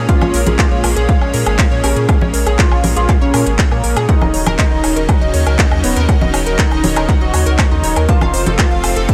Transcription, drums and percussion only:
0.09 kick loud
0.09 closed hi-hat medium
0.22 low conga medium
0.22 low woodblock medium
0.34 open hi-hat loud
0.46 closed hi-hat medium
0.46 low conga medium
0.59 kick loud
0.59 clap loud
0.59 closed hi-hat medium
0.59 low woodblock medium
0.84 open hi-hat loud
0.84 low woodblock medium
0.96 closed hi-hat medium
1.09 kick loud
1.09 closed hi-hat medium
1.21 low woodblock medium
1.34 open hi-hat loud
1.46 closed hi-hat medium
1.46 low woodblock medium
1.59 kick loud
1.59 clap loud
1.59 closed hi-hat medium
1.84 open hi-hat loud
1.84 low woodblock medium
1.96 closed hi-hat medium
2.09 kick loud
2.09 closed hi-hat medium
2.09 low woodblock medium
2.21 low conga medium
2.34 open hi-hat loud
2.47 closed hi-hat medium
2.47 low woodblock medium
2.59 kick loud
2.59 clap loud
2.59 closed hi-hat medium
2.72 low woodblock medium
2.84 open hi-hat loud
2.84 low conga medium
2.97 closed hi-hat medium
3.09 kick loud
3.09 clap soft
3.09 closed hi-hat medium
3.09 low woodblock medium
3.34 open hi-hat loud
3.34 low woodblock medium
3.47 closed hi-hat medium
3.59 kick loud
3.59 clap loud
3.59 closed hi-hat medium
3.71 low woodblock medium
3.84 open hi-hat loud
3.97 closed hi-hat medium
3.97 low woodblock medium
4.09 kick loud
4.09 closed hi-hat medium
4.22 low conga medium
4.22 low woodblock medium
4.34 open hi-hat loud
4.46 closed hi-hat medium
4.46 low conga medium
4.46 low woodblock medium
4.59 kick loud
4.59 clap loud
4.59 closed hi-hat medium
4.84 open hi-hat loud
4.84 low woodblock medium
4.96 closed hi-hat medium
5.09 kick loud
5.09 closed hi-hat medium
5.09 low woodblock medium
5.34 open hi-hat loud
5.47 closed hi-hat medium
5.47 low woodblock medium
5.59 kick loud
5.59 clap loud
5.59 closed hi-hat medium
5.71 low woodblock medium
5.84 open hi-hat loud
5.96 closed hi-hat medium
6.09 kick loud
6.09 closed hi-hat medium
6.09 low woodblock medium
6.21 low conga medium
6.34 open hi-hat loud
6.34 low woodblock medium
6.46 closed hi-hat medium
6.59 kick loud
6.59 clap loud
6.59 closed hi-hat medium
6.71 low woodblock medium
6.84 open hi-hat loud
6.84 low conga medium
6.96 closed hi-hat medium
6.96 low woodblock medium
7.09 kick loud
7.09 clap soft
7.09 closed hi-hat medium
7.34 open hi-hat loud
7.34 low woodblock medium
7.46 closed hi-hat medium
7.59 kick loud
7.59 clap loud
7.59 closed hi-hat medium
7.59 low woodblock medium
7.84 open hi-hat loud
7.96 closed hi-hat medium
7.96 low woodblock medium
8.09 kick loud
8.09 closed hi-hat medium
8.21 low conga medium
8.21 low woodblock medium
8.34 open hi-hat loud
8.46 closed hi-hat medium
8.46 low conga medium
8.59 kick loud
8.59 clap loud
8.59 closed hi-hat medium
8.59 low woodblock medium
8.84 open hi-hat loud
8.84 low woodblock medium
8.96 closed hi-hat medium
9.09 kick loud
9.09 closed hi-hat medium

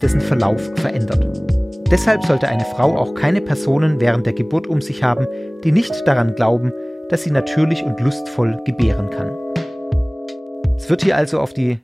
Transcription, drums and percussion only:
0.03 kick medium
0.03 shaker medium
0.26 shaker soft
0.40 closed hi-hat medium
0.40 shaker medium
0.63 shaker soft
0.77 snare loud
0.77 shaker medium
1.00 shaker soft
1.12 kick medium
1.12 closed hi-hat medium
1.12 shaker medium
1.34 shaker soft
1.49 kick medium
1.49 shaker medium
1.72 shaker soft
1.86 kick medium
1.86 closed hi-hat medium
1.86 shaker soft
2.08 shaker soft
2.23 snare loud
2.23 shaker medium
2.45 shaker soft
2.60 closed hi-hat medium
2.60 shaker soft
2.82 shaker soft
8.82 kick loud
8.82 closed hi-hat medium
9.56 snare loud
9.56 closed hi-hat medium
9.92 kick medium
10.29 closed hi-hat medium
10.64 kick medium
11.01 snare loud
11.01 closed hi-hat medium

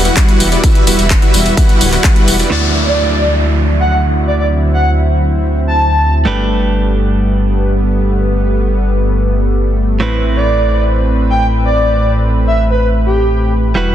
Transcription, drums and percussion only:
0.05 closed hi-hat soft
0.05 tambourine soft
0.17 kick loud
0.17 clap loud
0.17 closed hi-hat medium
0.17 tambourine soft
0.29 closed hi-hat soft
0.29 tambourine soft
0.40 open hi-hat loud
0.40 tambourine medium
0.52 closed hi-hat soft
0.52 tambourine soft
0.64 kick loud
0.64 closed hi-hat medium
0.64 tambourine soft
0.75 closed hi-hat soft
0.75 tambourine soft
0.87 open hi-hat loud
0.87 tambourine medium
0.99 closed hi-hat soft
0.99 tambourine soft
1.10 kick loud
1.10 clap loud
1.10 closed hi-hat medium
1.10 tambourine soft
1.22 closed hi-hat soft
1.22 tambourine soft
1.34 open hi-hat loud
1.34 tambourine medium
1.46 closed hi-hat soft
1.46 tambourine soft
1.57 kick loud
1.57 closed hi-hat medium
1.57 tambourine soft
1.69 closed hi-hat soft
1.69 tambourine soft
1.81 open hi-hat loud
1.81 tambourine medium
1.92 clap soft
1.92 closed hi-hat soft
1.92 tambourine soft
2.04 kick loud
2.04 clap loud
2.04 closed hi-hat medium
2.04 tambourine soft
2.16 closed hi-hat soft
2.16 tambourine soft
2.28 open hi-hat loud
2.28 tambourine medium
2.39 closed hi-hat soft
2.39 tambourine soft

